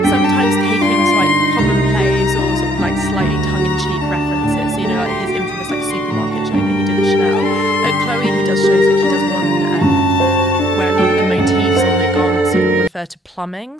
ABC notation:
X:1
M:4/4
L:1/16
Q:1/4=76
K:Gm
V:1 name="Violin"
g a b d' c'4 b8 | b4 a4 b c' d' e' d' c' b a | g4 c'4 b8 | a6 g e ^f6 z2 |]
V:2 name="Cello"
G4 F2 E6 F2 G2 | ^F4 D4 G4 F4 | B4 A2 G2 B4 D2 F2 | ^F4 A4 A2 B2 A2 B2 |]
V:3 name="Grand piano"
G,,2 B2 D2 D,2 C,,2 G2 E2 G,,2 | D,,2 ^F2 D2 A,,2 A,2 F2 D2 A,,2 | G,,2 G2 D2 D,2 G,2 G2 D2 D,2 | ^F,,2 c2 D2 ^F,2 F,,2 c2 D2 F,2 |]